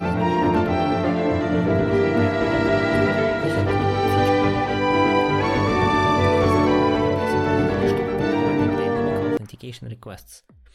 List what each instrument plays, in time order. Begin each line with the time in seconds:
Already playing: harp F2 F3 A3 A4, trombone section F3 A3, bassoon A3, cello section D4, french horn section D4 A4, clarinet D4
0.03 double bass section F2, viola section D3 F3, harp F4, violin section A4 A5, oboe F5, flute A5
0.16 double bass section F2, viola section A3 D4, cello section F4, violin section A#4 A#5, harp D5, oboe G5, flute A#5
0.29 harp A4
0.41 double bass section F2, viola section D3 F3, harp F5
0.54 double bass section F2, viola section A3 D4, violin section A4 A5, oboe F5, flute A5, harp D6
0.66 double bass section F2, viola section D3 F3, cello section D4, violin section G4 G5, oboe E5, harp F5, flute G5
0.79 harp D5
0.91 double bass section F2, viola section F3 A3, harp F4
1.03 double bass section F2, viola section D3 F3, harp A3, violin section F4 F5, oboe D5, flute F5
1.16 harp F3, violin section E4 E5, oboe C5, flute E5
1.28 double bass section F2, viola section F3 A3, harp A3
1.39 double bass section F2, viola section D3 F3, harp F3, violin section D4 D5, oboe A#4, flute D5
1.53 double bass section F2, harp A3, viola section A3 D4
1.65 double bass section G1, harp G2, trombone section E3 A#3, viola section E3 G3, bassoon A#3, french horn section D4 G4, violin section E4 E5, cello section E4, oboe A#4, flute E5
1.77 double bass section G1, harp D3, viola section A#3 D4
1.90 double bass section G1, viola section G3 A#3, harp A#3, cello section G4
2.03 double bass section G1, viola section E3 G3, harp E4
2.15 double bass section G1, viola section A#3 D4, cello section D4, harp D5
2.28 harp A#4
2.40 double bass section G1, viola section E3 G3, cello section E4, harp E5
2.53 double bass section G1, viola section A#3 D4, harp D6
2.67 double bass section G1, viola section E3 G3, cello section G4, harp E5
2.79 harp D5
2.91 double bass section G1, viola section G3 A#3, harp E4
3.04 double bass section G1, viola section E3 G3, harp A#3
3.17 harp D3, cello section A4
3.29 double bass section G1, viola section G3 A#3
3.41 double bass section G1, harp D3, viola section E3 G3, cello section A#4
3.55 double bass section G1, viola section A#3 D4, harp A#3
3.66 double bass section G1, harp G2, trombone section D3 B3, viola section D3 G3, bassoon B3, clarinet D4, french horn section D4 G4, violin section G4 G5, cello section G4, oboe D5, flute G5
3.80 double bass section G1, harp D3, viola section B3 D4
3.92 double bass section G1, viola section G3 B3, harp B3, cello section A4
4.05 double bass section G1, viola section D3 G3, harp D4
4.17 double bass section G1, viola section B3 D4, cello section B4, harp D5
4.30 harp B4
4.42 double bass section G1, viola section D3 G3, harp D5
4.54 double bass section G1, viola section B3 D4, harp D6
4.66 double bass section G1, trombone section D3 B3, viola section D3 G3, french horn section D4 G4, cello section G4, violin section B4 B5, harp D5, oboe G5, flute B5
4.80 harp D4
4.92 double bass section G1, viola section G3 B3, harp B3, cello section E4
5.05 double bass section G1, viola section D3 G3, harp D3
5.17 harp B3, cello section D4
5.29 double bass section G1, harp D3, viola section G3 B3
5.41 double bass section G1, viola section D3 G3, harp B3, cello section E4, violin section C#5 C#6, oboe A5, flute C#6
5.54 double bass section G1, harp D3, viola section B3 D4
5.66 double bass section F#1, harp F#2, viola section D3 F#3, trombone section D3 A3, bassoon A3, french horn section D4 F#4, cello section F#4, violin section D5 D6, oboe A5, flute D6
5.79 double bass section F#1, harp F#3, viola section A3 D4
5.92 double bass section F#1, viola section F#3 A3, harp A3, cello section D4
6.05 double bass section F#1, viola section D3 F#3, harp D4
6.17 double bass section F#1, viola section A3 D4, cello section B4, harp D5
6.31 harp A4
6.42 double bass section F#1, viola section D3 F#3, cello section A4, violin section C#5 C#6, harp D5, oboe A5, flute C#6
6.56 double bass section F#1, viola section A3 D4, harp D6
6.67 double bass section F#1, viola section D3 F#3, violin section B4 B5, cello section B4, harp D5, oboe G5, flute B5
6.93 double bass section F#1, viola section F#3 A3, harp A3, cello section A4
7.06 double bass section F#1, viola section D3 F#3, harp F#3
7.17 trombone section D3 A3, harp A3, french horn section D4 F#4, violin section A4 A5, cello section B4, oboe F#5, flute A5
7.31 double bass section F#1, harp F#3, viola section F#3 A3
7.43 double bass section F#1, viola section D3 F#3, harp A3, cello section A4
7.57 double bass section F#1, harp F#3, viola section A3 D4
7.68 double bass section G1, harp G2, trombone section D3 A#3, viola section D3 G3, bassoon A#3, clarinet D4, french horn section D4 G4, violin section E4 E5, cello section G4, oboe C#5, flute E5
7.80 double bass section G1, harp D3, viola section A#3 D4, violin section F#4 F#5, oboe D5, flute F#5
7.94 double bass section G1, viola section G3 A#3, harp A#3
8.06 double bass section G1, viola section D3 G3, harp D4, violin section G4 G5, oboe E5, flute G5
8.19 double bass section G1, viola section A#3 D4, cello section E4, violin section A4 A5, harp D5, oboe F#5, flute A5
8.30 harp A#4, violin section A#4 A#5, oboe G5, flute A#5
8.45 double bass section G1, viola section D3 G3, harp D5
8.58 double bass section G1, viola section A#3 D4, violin section A4 A5, oboe F#5, flute A5, harp D6
8.69 double bass section G1, trombone section D3 A#3, viola section D3 G3, french horn section D4 G4, cello section D4, violin section G4 G5, oboe D5, harp D5, flute G5
8.83 harp D4
8.95 double bass section G1, viola section G3 A#3, harp A#3, violin section E4 E5, oboe C#5, flute E5
9.09 double bass section G1, harp D3, viola section D3 G3
9.21 trombone section D3 A#3, harp A#3, violin section D4 D5, french horn section D4 G4, oboe A#4, cello section A#4, flute D5